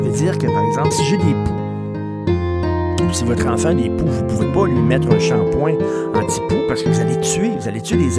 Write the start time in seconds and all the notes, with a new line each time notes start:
Already playing: G#2 D#3 C4 D#4 G#4
0.14 D#3
0.48 A#4
0.85 G#4
0.91 A#4
0.98 G#4
1.19 G#2 G#4
1.58 C4
1.94 D#4
2.27 F2 F4
2.63 D#4
2.99 F3 F4
3.37 A3
3.72 C4
4.06 C3
4.41 C#3 F4
4.76 D#3
5.10 E3 G3 C4 E4 A4
5.47 E4
5.80 G3
6.15 A#4
6.22 C5
6.28 A#4
6.50 A4
6.86 E3 G4
7.22 C4
7.92 F2 F4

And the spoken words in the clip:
veut dire que, par exemple, si j'ai des poux, ou si votre enfant a des poux, vous pouvez pas lui mettre un shampoing anti-poux parce que vous allez tuer, vous allez tuer des